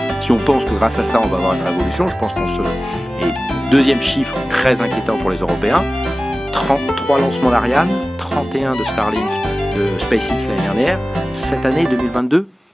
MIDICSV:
0, 0, Header, 1, 6, 480
1, 0, Start_track
1, 0, Key_signature, 0, "major"
1, 0, Tempo, 283286
1, 164, Time_signature, 4, 2, 24, 8
1, 20663, End_track
2, 0, Start_track
2, 0, Title_t, "Fiddle"
2, 0, Program_c, 0, 110
2, 0, Note_on_c, 0, 76, 107
2, 161, Note_on_c, 0, 74, 84
2, 187, Note_off_c, 0, 76, 0
2, 1123, Note_off_c, 0, 74, 0
2, 1848, Note_on_c, 0, 81, 89
2, 2086, Note_on_c, 0, 79, 82
2, 2111, Note_off_c, 0, 81, 0
2, 2314, Note_off_c, 0, 79, 0
2, 2324, Note_on_c, 0, 77, 106
2, 2563, Note_on_c, 0, 76, 88
2, 2589, Note_off_c, 0, 77, 0
2, 2788, Note_off_c, 0, 76, 0
2, 2798, Note_on_c, 0, 74, 81
2, 3017, Note_off_c, 0, 74, 0
2, 3027, Note_on_c, 0, 76, 73
2, 3182, Note_off_c, 0, 76, 0
2, 4481, Note_on_c, 0, 71, 86
2, 4714, Note_off_c, 0, 71, 0
2, 4745, Note_on_c, 0, 68, 79
2, 4971, Note_on_c, 0, 69, 67
2, 4996, Note_off_c, 0, 68, 0
2, 5204, Note_off_c, 0, 69, 0
2, 5214, Note_on_c, 0, 72, 83
2, 5446, Note_on_c, 0, 77, 94
2, 5471, Note_off_c, 0, 72, 0
2, 5686, Note_on_c, 0, 81, 106
2, 5711, Note_off_c, 0, 77, 0
2, 5912, Note_on_c, 0, 79, 94
2, 5937, Note_off_c, 0, 81, 0
2, 6138, Note_off_c, 0, 79, 0
2, 6148, Note_on_c, 0, 77, 88
2, 6387, Note_on_c, 0, 76, 78
2, 6413, Note_off_c, 0, 77, 0
2, 6628, Note_on_c, 0, 74, 97
2, 6654, Note_off_c, 0, 76, 0
2, 6851, Note_on_c, 0, 76, 80
2, 6876, Note_off_c, 0, 74, 0
2, 7115, Note_off_c, 0, 76, 0
2, 7127, Note_on_c, 0, 74, 81
2, 7347, Note_on_c, 0, 72, 77
2, 7372, Note_off_c, 0, 74, 0
2, 7572, Note_off_c, 0, 72, 0
2, 7582, Note_on_c, 0, 71, 92
2, 7828, Note_on_c, 0, 72, 97
2, 7853, Note_off_c, 0, 71, 0
2, 8083, Note_off_c, 0, 72, 0
2, 8094, Note_on_c, 0, 71, 96
2, 8315, Note_on_c, 0, 69, 79
2, 8341, Note_off_c, 0, 71, 0
2, 8567, Note_off_c, 0, 69, 0
2, 8576, Note_on_c, 0, 67, 79
2, 9019, Note_off_c, 0, 67, 0
2, 9547, Note_on_c, 0, 77, 91
2, 9784, Note_on_c, 0, 76, 85
2, 9809, Note_off_c, 0, 77, 0
2, 10005, Note_off_c, 0, 76, 0
2, 10015, Note_on_c, 0, 77, 100
2, 10237, Note_on_c, 0, 79, 87
2, 10263, Note_off_c, 0, 77, 0
2, 10487, Note_on_c, 0, 80, 92
2, 10512, Note_off_c, 0, 79, 0
2, 10724, Note_on_c, 0, 79, 82
2, 10750, Note_off_c, 0, 80, 0
2, 10970, Note_on_c, 0, 77, 95
2, 10995, Note_off_c, 0, 79, 0
2, 11194, Note_on_c, 0, 76, 87
2, 11219, Note_off_c, 0, 77, 0
2, 11434, Note_off_c, 0, 76, 0
2, 11444, Note_on_c, 0, 74, 89
2, 11664, Note_on_c, 0, 72, 78
2, 11689, Note_off_c, 0, 74, 0
2, 11902, Note_off_c, 0, 72, 0
2, 11912, Note_on_c, 0, 71, 108
2, 12161, Note_on_c, 0, 67, 80
2, 12187, Note_off_c, 0, 71, 0
2, 12373, Note_off_c, 0, 67, 0
2, 12383, Note_on_c, 0, 71, 97
2, 12617, Note_on_c, 0, 69, 79
2, 12642, Note_off_c, 0, 71, 0
2, 13109, Note_on_c, 0, 74, 100
2, 13135, Note_off_c, 0, 69, 0
2, 13337, Note_off_c, 0, 74, 0
2, 13347, Note_on_c, 0, 72, 83
2, 13802, Note_off_c, 0, 72, 0
2, 14796, Note_on_c, 0, 83, 96
2, 15036, Note_on_c, 0, 79, 97
2, 15061, Note_off_c, 0, 83, 0
2, 15290, Note_on_c, 0, 81, 100
2, 15315, Note_off_c, 0, 79, 0
2, 15496, Note_on_c, 0, 83, 113
2, 15521, Note_off_c, 0, 81, 0
2, 15737, Note_off_c, 0, 83, 0
2, 15747, Note_on_c, 0, 81, 113
2, 15978, Note_on_c, 0, 79, 98
2, 16004, Note_off_c, 0, 81, 0
2, 16237, Note_on_c, 0, 77, 95
2, 16262, Note_off_c, 0, 79, 0
2, 16459, Note_on_c, 0, 79, 100
2, 16484, Note_off_c, 0, 77, 0
2, 16709, Note_on_c, 0, 71, 82
2, 16735, Note_off_c, 0, 79, 0
2, 16957, Note_on_c, 0, 74, 81
2, 16983, Note_off_c, 0, 71, 0
2, 17182, Note_off_c, 0, 74, 0
2, 17192, Note_on_c, 0, 79, 109
2, 17434, Note_on_c, 0, 76, 93
2, 17459, Note_off_c, 0, 79, 0
2, 17680, Note_off_c, 0, 76, 0
2, 17690, Note_on_c, 0, 72, 94
2, 17917, Note_on_c, 0, 69, 84
2, 17942, Note_off_c, 0, 72, 0
2, 18158, Note_on_c, 0, 71, 95
2, 18183, Note_off_c, 0, 69, 0
2, 18379, Note_on_c, 0, 72, 83
2, 18405, Note_off_c, 0, 71, 0
2, 19118, Note_off_c, 0, 72, 0
2, 20663, End_track
3, 0, Start_track
3, 0, Title_t, "Resonator guitar played with a steel bar"
3, 0, Program_c, 1, 25
3, 4001, Note_on_c, 1, 65, 88
3, 5936, Note_on_c, 1, 64, 86
3, 5979, Note_off_c, 1, 65, 0
3, 9769, Note_on_c, 1, 67, 100
3, 9881, Note_off_c, 1, 64, 0
3, 11384, Note_off_c, 1, 67, 0
3, 11668, Note_on_c, 1, 69, 113
3, 15514, Note_on_c, 1, 67, 99
3, 15628, Note_off_c, 1, 69, 0
3, 17423, Note_off_c, 1, 67, 0
3, 17443, Note_on_c, 1, 67, 88
3, 19062, Note_off_c, 1, 67, 0
3, 20663, End_track
4, 0, Start_track
4, 0, Title_t, "Five-string banjo"
4, 0, Program_c, 2, 105
4, 0, Note_on_c, 2, 67, 60
4, 164, Note_on_c, 2, 55, 82
4, 630, Note_off_c, 2, 55, 0
4, 650, Note_on_c, 2, 55, 63
4, 886, Note_off_c, 2, 67, 0
4, 893, Note_on_c, 2, 67, 54
4, 1131, Note_on_c, 2, 59, 61
4, 1327, Note_off_c, 2, 55, 0
4, 1352, Note_off_c, 2, 67, 0
4, 1372, Note_on_c, 2, 67, 68
4, 1600, Note_on_c, 2, 55, 72
4, 1807, Note_off_c, 2, 59, 0
4, 1853, Note_on_c, 2, 62, 62
4, 2038, Note_off_c, 2, 67, 0
4, 2077, Note_on_c, 2, 52, 69
4, 2082, Note_off_c, 2, 55, 0
4, 2085, Note_off_c, 2, 62, 0
4, 2331, Note_on_c, 2, 60, 53
4, 2568, Note_on_c, 2, 64, 59
4, 2760, Note_off_c, 2, 52, 0
4, 2808, Note_on_c, 2, 55, 69
4, 2998, Note_off_c, 2, 60, 0
4, 3043, Note_on_c, 2, 60, 66
4, 3245, Note_off_c, 2, 64, 0
4, 3289, Note_on_c, 2, 64, 60
4, 3476, Note_off_c, 2, 55, 0
4, 3514, Note_on_c, 2, 67, 56
4, 3723, Note_off_c, 2, 60, 0
4, 3771, Note_on_c, 2, 60, 61
4, 3956, Note_off_c, 2, 64, 0
4, 3999, Note_off_c, 2, 67, 0
4, 4004, Note_off_c, 2, 60, 0
4, 4495, Note_on_c, 2, 57, 65
4, 4503, Note_on_c, 2, 60, 62
4, 4508, Note_on_c, 2, 65, 70
4, 4600, Note_off_c, 2, 57, 0
4, 4602, Note_off_c, 2, 60, 0
4, 4606, Note_off_c, 2, 65, 0
4, 5454, Note_on_c, 2, 57, 67
4, 5462, Note_on_c, 2, 60, 62
4, 5468, Note_on_c, 2, 65, 67
4, 5559, Note_off_c, 2, 57, 0
4, 5560, Note_off_c, 2, 60, 0
4, 5565, Note_off_c, 2, 65, 0
4, 6410, Note_on_c, 2, 55, 72
4, 6422, Note_on_c, 2, 60, 63
4, 6424, Note_on_c, 2, 64, 68
4, 6517, Note_off_c, 2, 55, 0
4, 6519, Note_off_c, 2, 60, 0
4, 6523, Note_off_c, 2, 64, 0
4, 7380, Note_on_c, 2, 55, 67
4, 7385, Note_on_c, 2, 60, 65
4, 7396, Note_on_c, 2, 64, 58
4, 7480, Note_off_c, 2, 55, 0
4, 7484, Note_off_c, 2, 60, 0
4, 7486, Note_off_c, 2, 64, 0
4, 8339, Note_on_c, 2, 55, 68
4, 8345, Note_on_c, 2, 60, 60
4, 8349, Note_on_c, 2, 64, 69
4, 8440, Note_off_c, 2, 55, 0
4, 8440, Note_off_c, 2, 60, 0
4, 8444, Note_off_c, 2, 64, 0
4, 9292, Note_on_c, 2, 55, 68
4, 9301, Note_on_c, 2, 60, 67
4, 9305, Note_on_c, 2, 64, 62
4, 9396, Note_off_c, 2, 55, 0
4, 9397, Note_off_c, 2, 60, 0
4, 9402, Note_off_c, 2, 64, 0
4, 10256, Note_on_c, 2, 55, 65
4, 10266, Note_on_c, 2, 60, 69
4, 10277, Note_on_c, 2, 64, 73
4, 10359, Note_off_c, 2, 55, 0
4, 10361, Note_off_c, 2, 60, 0
4, 10362, Note_off_c, 2, 64, 0
4, 11214, Note_on_c, 2, 55, 63
4, 11221, Note_on_c, 2, 60, 57
4, 11224, Note_on_c, 2, 64, 63
4, 11316, Note_off_c, 2, 55, 0
4, 11318, Note_off_c, 2, 60, 0
4, 11320, Note_off_c, 2, 64, 0
4, 12168, Note_on_c, 2, 57, 66
4, 12176, Note_on_c, 2, 60, 72
4, 12183, Note_on_c, 2, 65, 72
4, 12272, Note_off_c, 2, 57, 0
4, 12277, Note_off_c, 2, 60, 0
4, 12279, Note_off_c, 2, 65, 0
4, 13124, Note_on_c, 2, 57, 60
4, 13129, Note_on_c, 2, 60, 65
4, 13142, Note_on_c, 2, 65, 68
4, 13231, Note_off_c, 2, 57, 0
4, 13234, Note_off_c, 2, 60, 0
4, 13237, Note_off_c, 2, 65, 0
4, 14083, Note_on_c, 2, 57, 66
4, 14089, Note_on_c, 2, 60, 69
4, 14102, Note_on_c, 2, 65, 62
4, 14190, Note_off_c, 2, 57, 0
4, 14195, Note_off_c, 2, 60, 0
4, 14196, Note_off_c, 2, 65, 0
4, 15048, Note_on_c, 2, 57, 63
4, 15059, Note_on_c, 2, 60, 63
4, 15061, Note_on_c, 2, 65, 68
4, 15153, Note_off_c, 2, 57, 0
4, 15156, Note_off_c, 2, 60, 0
4, 15159, Note_off_c, 2, 65, 0
4, 16003, Note_on_c, 2, 55, 70
4, 16013, Note_on_c, 2, 59, 66
4, 16014, Note_on_c, 2, 62, 75
4, 16110, Note_off_c, 2, 55, 0
4, 16112, Note_off_c, 2, 59, 0
4, 16115, Note_off_c, 2, 62, 0
4, 16967, Note_on_c, 2, 55, 58
4, 16976, Note_on_c, 2, 59, 74
4, 16977, Note_on_c, 2, 62, 62
4, 17072, Note_off_c, 2, 55, 0
4, 17075, Note_off_c, 2, 59, 0
4, 17077, Note_off_c, 2, 62, 0
4, 17926, Note_on_c, 2, 55, 66
4, 17935, Note_on_c, 2, 60, 73
4, 17937, Note_on_c, 2, 64, 67
4, 18032, Note_off_c, 2, 55, 0
4, 18033, Note_off_c, 2, 60, 0
4, 18037, Note_off_c, 2, 64, 0
4, 18890, Note_on_c, 2, 55, 63
4, 18897, Note_on_c, 2, 60, 64
4, 18909, Note_on_c, 2, 64, 67
4, 18994, Note_off_c, 2, 55, 0
4, 18998, Note_off_c, 2, 60, 0
4, 19002, Note_off_c, 2, 64, 0
4, 19365, Note_on_c, 2, 67, 99
4, 19606, Note_on_c, 2, 60, 57
4, 19826, Note_off_c, 2, 67, 0
4, 19846, Note_on_c, 2, 67, 55
4, 20085, Note_on_c, 2, 74, 101
4, 20272, Note_off_c, 2, 60, 0
4, 20319, Note_on_c, 2, 72, 105
4, 20326, Note_off_c, 2, 74, 0
4, 20522, Note_off_c, 2, 67, 0
4, 20572, Note_on_c, 2, 64, 59
4, 20663, Note_off_c, 2, 64, 0
4, 20663, Note_off_c, 2, 72, 0
4, 20663, End_track
5, 0, Start_track
5, 0, Title_t, "Steel-string acoustic guitar"
5, 0, Program_c, 3, 25
5, 158, Note_on_c, 3, 43, 78
5, 639, Note_on_c, 3, 50, 78
5, 651, Note_on_c, 3, 55, 75
5, 665, Note_on_c, 3, 59, 83
5, 668, Note_on_c, 3, 67, 102
5, 1076, Note_off_c, 3, 43, 0
5, 1099, Note_off_c, 3, 50, 0
5, 1105, Note_off_c, 3, 55, 0
5, 1112, Note_off_c, 3, 59, 0
5, 1114, Note_off_c, 3, 67, 0
5, 1135, Note_on_c, 3, 50, 105
5, 1579, Note_off_c, 3, 50, 0
5, 1599, Note_on_c, 3, 50, 76
5, 1610, Note_on_c, 3, 55, 91
5, 1626, Note_on_c, 3, 59, 82
5, 1635, Note_on_c, 3, 67, 99
5, 1829, Note_off_c, 3, 67, 0
5, 1841, Note_off_c, 3, 50, 0
5, 1846, Note_off_c, 3, 55, 0
5, 1850, Note_on_c, 3, 67, 65
5, 1855, Note_off_c, 3, 59, 0
5, 1882, Note_on_c, 3, 59, 44
5, 2074, Note_off_c, 3, 67, 0
5, 2086, Note_on_c, 3, 48, 84
5, 2090, Note_off_c, 3, 59, 0
5, 2561, Note_on_c, 3, 52, 78
5, 2577, Note_on_c, 3, 55, 87
5, 2586, Note_on_c, 3, 60, 89
5, 2599, Note_on_c, 3, 64, 87
5, 2781, Note_off_c, 3, 64, 0
5, 2802, Note_off_c, 3, 52, 0
5, 2802, Note_on_c, 3, 64, 60
5, 2810, Note_off_c, 3, 55, 0
5, 2814, Note_off_c, 3, 60, 0
5, 2838, Note_on_c, 3, 60, 50
5, 2999, Note_off_c, 3, 48, 0
5, 3030, Note_off_c, 3, 64, 0
5, 3042, Note_on_c, 3, 45, 94
5, 3048, Note_off_c, 3, 60, 0
5, 3501, Note_off_c, 3, 45, 0
5, 3519, Note_on_c, 3, 43, 77
5, 3979, Note_off_c, 3, 43, 0
5, 3994, Note_on_c, 3, 41, 84
5, 4455, Note_on_c, 3, 53, 84
5, 4469, Note_on_c, 3, 57, 82
5, 4480, Note_on_c, 3, 60, 84
5, 4495, Note_on_c, 3, 65, 98
5, 4913, Note_off_c, 3, 41, 0
5, 4926, Note_off_c, 3, 53, 0
5, 4933, Note_off_c, 3, 57, 0
5, 4939, Note_off_c, 3, 60, 0
5, 4946, Note_off_c, 3, 65, 0
5, 4956, Note_on_c, 3, 45, 94
5, 5417, Note_off_c, 3, 45, 0
5, 5438, Note_on_c, 3, 47, 87
5, 5898, Note_off_c, 3, 47, 0
5, 5915, Note_on_c, 3, 48, 89
5, 6391, Note_on_c, 3, 52, 73
5, 6406, Note_on_c, 3, 55, 89
5, 6419, Note_on_c, 3, 60, 84
5, 6430, Note_on_c, 3, 64, 95
5, 6832, Note_off_c, 3, 48, 0
5, 6854, Note_off_c, 3, 52, 0
5, 6861, Note_off_c, 3, 55, 0
5, 6868, Note_off_c, 3, 60, 0
5, 6873, Note_off_c, 3, 64, 0
5, 6888, Note_on_c, 3, 43, 87
5, 7353, Note_on_c, 3, 52, 90
5, 7369, Note_on_c, 3, 55, 92
5, 7379, Note_on_c, 3, 60, 97
5, 7389, Note_on_c, 3, 64, 102
5, 7798, Note_off_c, 3, 43, 0
5, 7814, Note_off_c, 3, 52, 0
5, 7822, Note_off_c, 3, 55, 0
5, 7827, Note_off_c, 3, 60, 0
5, 7832, Note_off_c, 3, 64, 0
5, 7840, Note_on_c, 3, 48, 96
5, 8307, Note_on_c, 3, 52, 86
5, 8324, Note_on_c, 3, 55, 76
5, 8335, Note_on_c, 3, 60, 91
5, 8346, Note_on_c, 3, 64, 90
5, 8542, Note_off_c, 3, 64, 0
5, 8552, Note_off_c, 3, 52, 0
5, 8561, Note_off_c, 3, 55, 0
5, 8562, Note_on_c, 3, 64, 65
5, 8567, Note_off_c, 3, 60, 0
5, 8599, Note_on_c, 3, 60, 59
5, 8754, Note_off_c, 3, 48, 0
5, 8788, Note_off_c, 3, 64, 0
5, 8798, Note_on_c, 3, 43, 96
5, 8806, Note_off_c, 3, 60, 0
5, 9279, Note_on_c, 3, 52, 81
5, 9291, Note_on_c, 3, 55, 91
5, 9302, Note_on_c, 3, 60, 87
5, 9313, Note_on_c, 3, 64, 100
5, 9507, Note_off_c, 3, 64, 0
5, 9518, Note_off_c, 3, 52, 0
5, 9524, Note_off_c, 3, 55, 0
5, 9527, Note_on_c, 3, 64, 62
5, 9530, Note_off_c, 3, 60, 0
5, 9562, Note_on_c, 3, 60, 50
5, 9712, Note_off_c, 3, 43, 0
5, 9750, Note_off_c, 3, 64, 0
5, 9767, Note_off_c, 3, 60, 0
5, 9775, Note_on_c, 3, 48, 88
5, 10247, Note_on_c, 3, 52, 71
5, 10255, Note_on_c, 3, 55, 85
5, 10272, Note_on_c, 3, 60, 94
5, 10285, Note_on_c, 3, 64, 91
5, 10681, Note_off_c, 3, 48, 0
5, 10700, Note_off_c, 3, 52, 0
5, 10704, Note_off_c, 3, 55, 0
5, 10712, Note_off_c, 3, 60, 0
5, 10719, Note_off_c, 3, 64, 0
5, 10735, Note_on_c, 3, 43, 97
5, 11202, Note_on_c, 3, 52, 76
5, 11215, Note_on_c, 3, 55, 78
5, 11227, Note_on_c, 3, 60, 91
5, 11243, Note_on_c, 3, 64, 91
5, 11426, Note_off_c, 3, 64, 0
5, 11439, Note_off_c, 3, 52, 0
5, 11445, Note_off_c, 3, 55, 0
5, 11446, Note_on_c, 3, 64, 59
5, 11451, Note_off_c, 3, 60, 0
5, 11484, Note_on_c, 3, 60, 54
5, 11640, Note_off_c, 3, 43, 0
5, 11669, Note_off_c, 3, 64, 0
5, 11688, Note_off_c, 3, 60, 0
5, 11689, Note_on_c, 3, 41, 90
5, 12157, Note_on_c, 3, 53, 83
5, 12169, Note_on_c, 3, 57, 93
5, 12191, Note_on_c, 3, 60, 83
5, 12201, Note_on_c, 3, 65, 92
5, 12597, Note_off_c, 3, 41, 0
5, 12614, Note_off_c, 3, 53, 0
5, 12620, Note_off_c, 3, 57, 0
5, 12631, Note_off_c, 3, 60, 0
5, 12636, Note_off_c, 3, 65, 0
5, 12640, Note_on_c, 3, 48, 91
5, 13107, Note_on_c, 3, 53, 77
5, 13127, Note_on_c, 3, 57, 99
5, 13132, Note_on_c, 3, 60, 95
5, 13147, Note_on_c, 3, 65, 110
5, 13335, Note_off_c, 3, 65, 0
5, 13351, Note_off_c, 3, 53, 0
5, 13355, Note_on_c, 3, 65, 66
5, 13361, Note_off_c, 3, 57, 0
5, 13364, Note_off_c, 3, 60, 0
5, 13389, Note_on_c, 3, 60, 48
5, 13552, Note_off_c, 3, 48, 0
5, 13583, Note_off_c, 3, 65, 0
5, 13589, Note_on_c, 3, 41, 79
5, 13600, Note_off_c, 3, 60, 0
5, 14066, Note_on_c, 3, 53, 70
5, 14076, Note_on_c, 3, 57, 77
5, 14085, Note_on_c, 3, 60, 81
5, 14100, Note_on_c, 3, 65, 95
5, 14295, Note_off_c, 3, 65, 0
5, 14311, Note_off_c, 3, 53, 0
5, 14315, Note_off_c, 3, 57, 0
5, 14316, Note_on_c, 3, 65, 61
5, 14320, Note_off_c, 3, 60, 0
5, 14354, Note_on_c, 3, 60, 47
5, 14507, Note_off_c, 3, 41, 0
5, 14543, Note_off_c, 3, 65, 0
5, 14554, Note_on_c, 3, 40, 101
5, 14562, Note_off_c, 3, 60, 0
5, 15012, Note_off_c, 3, 40, 0
5, 15046, Note_on_c, 3, 41, 82
5, 15498, Note_off_c, 3, 41, 0
5, 15528, Note_on_c, 3, 43, 82
5, 15983, Note_on_c, 3, 50, 83
5, 15999, Note_on_c, 3, 55, 81
5, 16009, Note_on_c, 3, 59, 91
5, 16016, Note_on_c, 3, 67, 87
5, 16437, Note_off_c, 3, 43, 0
5, 16447, Note_off_c, 3, 50, 0
5, 16455, Note_off_c, 3, 55, 0
5, 16460, Note_off_c, 3, 59, 0
5, 16464, Note_off_c, 3, 67, 0
5, 16484, Note_on_c, 3, 50, 97
5, 16933, Note_off_c, 3, 50, 0
5, 16954, Note_on_c, 3, 50, 95
5, 16958, Note_on_c, 3, 55, 88
5, 16973, Note_on_c, 3, 59, 95
5, 16984, Note_on_c, 3, 67, 88
5, 17413, Note_off_c, 3, 50, 0
5, 17415, Note_off_c, 3, 55, 0
5, 17423, Note_off_c, 3, 59, 0
5, 17428, Note_off_c, 3, 67, 0
5, 17450, Note_on_c, 3, 48, 96
5, 17908, Note_on_c, 3, 52, 98
5, 17924, Note_on_c, 3, 55, 100
5, 17931, Note_on_c, 3, 60, 83
5, 17946, Note_on_c, 3, 64, 87
5, 18136, Note_off_c, 3, 64, 0
5, 18152, Note_off_c, 3, 52, 0
5, 18157, Note_on_c, 3, 64, 66
5, 18160, Note_off_c, 3, 55, 0
5, 18163, Note_off_c, 3, 60, 0
5, 18193, Note_on_c, 3, 60, 54
5, 18358, Note_off_c, 3, 48, 0
5, 18384, Note_off_c, 3, 64, 0
5, 18400, Note_on_c, 3, 43, 102
5, 18402, Note_off_c, 3, 60, 0
5, 18870, Note_on_c, 3, 52, 89
5, 18884, Note_on_c, 3, 55, 86
5, 18893, Note_on_c, 3, 60, 100
5, 18904, Note_on_c, 3, 64, 98
5, 19314, Note_off_c, 3, 43, 0
5, 19331, Note_off_c, 3, 52, 0
5, 19339, Note_off_c, 3, 55, 0
5, 19343, Note_off_c, 3, 60, 0
5, 19349, Note_off_c, 3, 64, 0
5, 19363, Note_on_c, 3, 48, 86
5, 19823, Note_on_c, 3, 52, 86
5, 19842, Note_on_c, 3, 55, 76
5, 19854, Note_on_c, 3, 60, 86
5, 19859, Note_on_c, 3, 64, 87
5, 20059, Note_off_c, 3, 64, 0
5, 20070, Note_off_c, 3, 52, 0
5, 20079, Note_on_c, 3, 64, 66
5, 20080, Note_off_c, 3, 55, 0
5, 20086, Note_off_c, 3, 60, 0
5, 20112, Note_on_c, 3, 60, 52
5, 20276, Note_off_c, 3, 48, 0
5, 20306, Note_off_c, 3, 64, 0
5, 20317, Note_on_c, 3, 47, 89
5, 20322, Note_off_c, 3, 60, 0
5, 20663, Note_off_c, 3, 47, 0
5, 20663, End_track
6, 0, Start_track
6, 0, Title_t, "Upright bass"
6, 0, Program_c, 4, 32
6, 160, Note_on_c, 4, 31, 97
6, 889, Note_off_c, 4, 31, 0
6, 1124, Note_on_c, 4, 38, 93
6, 1851, Note_off_c, 4, 38, 0
6, 2087, Note_on_c, 4, 36, 91
6, 2813, Note_off_c, 4, 36, 0
6, 3043, Note_on_c, 4, 38, 93
6, 3452, Note_off_c, 4, 38, 0
6, 3522, Note_on_c, 4, 40, 72
6, 3932, Note_off_c, 4, 40, 0
6, 3998, Note_on_c, 4, 29, 88
6, 4727, Note_off_c, 4, 29, 0
6, 4953, Note_on_c, 4, 36, 92
6, 5683, Note_off_c, 4, 36, 0
6, 5916, Note_on_c, 4, 36, 99
6, 6645, Note_off_c, 4, 36, 0
6, 6880, Note_on_c, 4, 31, 91
6, 7607, Note_off_c, 4, 31, 0
6, 7833, Note_on_c, 4, 36, 92
6, 8562, Note_off_c, 4, 36, 0
6, 8804, Note_on_c, 4, 31, 100
6, 9528, Note_off_c, 4, 31, 0
6, 9768, Note_on_c, 4, 36, 86
6, 10491, Note_off_c, 4, 36, 0
6, 10726, Note_on_c, 4, 31, 86
6, 11449, Note_off_c, 4, 31, 0
6, 11676, Note_on_c, 4, 41, 95
6, 12403, Note_off_c, 4, 41, 0
6, 12630, Note_on_c, 4, 36, 84
6, 13360, Note_off_c, 4, 36, 0
6, 13596, Note_on_c, 4, 41, 84
6, 14323, Note_off_c, 4, 41, 0
6, 14554, Note_on_c, 4, 36, 84
6, 15282, Note_off_c, 4, 36, 0
6, 15516, Note_on_c, 4, 43, 96
6, 15880, Note_off_c, 4, 43, 0
6, 15999, Note_on_c, 4, 31, 93
6, 16406, Note_off_c, 4, 31, 0
6, 16479, Note_on_c, 4, 33, 93
6, 16886, Note_off_c, 4, 33, 0
6, 16954, Note_on_c, 4, 35, 84
6, 17364, Note_off_c, 4, 35, 0
6, 17438, Note_on_c, 4, 36, 96
6, 18165, Note_off_c, 4, 36, 0
6, 18397, Note_on_c, 4, 31, 88
6, 19125, Note_off_c, 4, 31, 0
6, 19361, Note_on_c, 4, 36, 98
6, 20087, Note_off_c, 4, 36, 0
6, 20316, Note_on_c, 4, 31, 88
6, 20663, Note_off_c, 4, 31, 0
6, 20663, End_track
0, 0, End_of_file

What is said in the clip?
Si on pense que grâce à ça, on va avoir une révolution, je pense qu'on se... Et deuxième chiffre très inquiétant pour les Européens, 30 trois lancements d'Ariane, 31 de Starlink, de SpaceX l'année dernière. Cette année 2022,